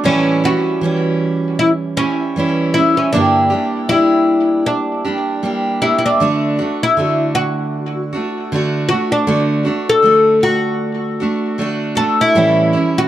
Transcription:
0.04 steel-string acoustic guitar A2 E3 G3 C#4 E4, oud C#4
0.44 steel-string acoustic guitar G3 C#4 E4, oud F#4
0.81 steel-string acoustic guitar E3 G3 C#4 E4
1.59 oud E4
1.97 steel-string acoustic guitar G3 C#4 E4, oud C#4
2.36 steel-string acoustic guitar E3 G3 C#4 E4
2.74 steel-string acoustic guitar C#4 E4, oud E4
2.78 steel-string acoustic guitar G3
2.97 oud C#4
3.13 steel-string acoustic guitar G2 D3 G3 A#3 D4 G4, oud D4
3.50 steel-string acoustic guitar G3 A#3 D4 G4
3.89 steel-string acoustic guitar G3 A#3 D4 G4, oud E4
4.66 oud D4
5.05 steel-string acoustic guitar G3 A#3 D4 G4
5.43 steel-string acoustic guitar G3 A#3 D4 G4
5.82 steel-string acoustic guitar G3 A#3 D4 G4, oud E4
5.98 oud E4
6.06 oud D4
6.20 steel-string acoustic guitar D3 A3 D4 F#4
6.59 steel-string acoustic guitar A3 D4 F#4
6.83 oud E4
6.97 steel-string acoustic guitar D3 A3 D4 F#4
7.35 oud F#4
8.13 steel-string acoustic guitar A3 D4 F#4
8.52 steel-string acoustic guitar D3 A3 D4 F#4
8.89 steel-string acoustic guitar A3 D4 F#4, oud F#4
9.12 oud D4
9.27 steel-string acoustic guitar D3 A3 D4 F#4
9.65 steel-string acoustic guitar A3 D4 F#4
9.89 oud A4
10.02 steel-string acoustic guitar D3 A3 D4 F#4
10.43 oud F#4
11.20 steel-string acoustic guitar A3 D4 F#4
11.58 steel-string acoustic guitar D3 A3 D4 F#4
11.95 steel-string acoustic guitar A3 D4 F#4, oud A4
12.21 oud E4
12.35 steel-string acoustic guitar A2 E3 G3 C#4 E4
12.73 steel-string acoustic guitar G3 C#4 E4
12.98 oud F#4

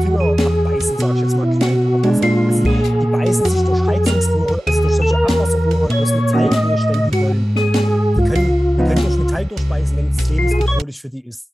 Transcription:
Already playing: tonewheel organ E2 F#4
0.20 tonewheel organ G#4
0.38 snare, hi-hat pedal, ride
0.80 tonewheel organ E2, ride
0.99 tonewheel organ B2 F#4, ride
1.42 tonewheel organ E4
1.61 tonewheel organ F#4, snare, hi-hat pedal, ride
2.03 hollow-body jazz guitar G#3 D4, ride
2.22 tonewheel organ A#2 F4, ride
2.65 tonewheel organ G#4, kick, crash
2.84 hi-hat pedal
3.26 ride
3.45 tonewheel organ F2 F#4, ride
3.88 tonewheel organ G#4
4.06 tonewheel organ A#4, snare, hi-hat pedal, ride
4.48 tonewheel organ F2, ride
4.67 tonewheel organ D#2 G#4, ride
5.02 tonewheel organ A4
5.11 tonewheel organ A#4
5.28 tonewheel organ E2, snare, hi-hat pedal, ride
5.71 ride
5.90 tonewheel organ A#2 C#5, ride
6.33 hollow-body jazz guitar D#3 A#3 C#4 F#4, tonewheel organ D#5
6.51 tonewheel organ A2, snare, hi-hat pedal, ride
6.94 ride
7.12 tonewheel organ G#2 F#4, ride
7.56 tonewheel organ G#4, snare
7.74 snare, hi-hat pedal, ride
8.17 tonewheel organ F4, kick
8.35 tonewheel organ C#2 F4, ride
8.78 hollow-body jazz guitar F3 B3 D#4
8.96 snare, hi-hat pedal, ride
9.38 tonewheel organ C#2
9.57 tonewheel organ C#2, ride
10.18 tonewheel organ B1, hi-hat pedal, ride
10.39 tonewheel organ F4
10.51 tonewheel organ G#4
10.61 ride
10.68 tonewheel organ C#5

